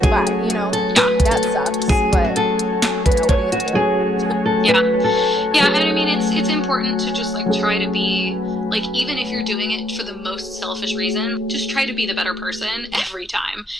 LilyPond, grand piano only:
\new Staff \with { instrumentName = "Grand piano" } { \time 4/4 \key fis \minor \tempo 4 = 129 <fis a cis' fis'>1 | <fis a cis' fis'>1 | <fis a cis' fis'>1 | <fis a cis' gis'>1 |
<fis a cis' gis'>1 | r1 | r1 | }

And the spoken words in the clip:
Bye. You know, Yeah. that sucks. But you know, what are you gonna do? Yeah. Yeah, and I mean it's it's important to just like try to be like even if you're doing it for the most selfish reason, just try to be the better person every time.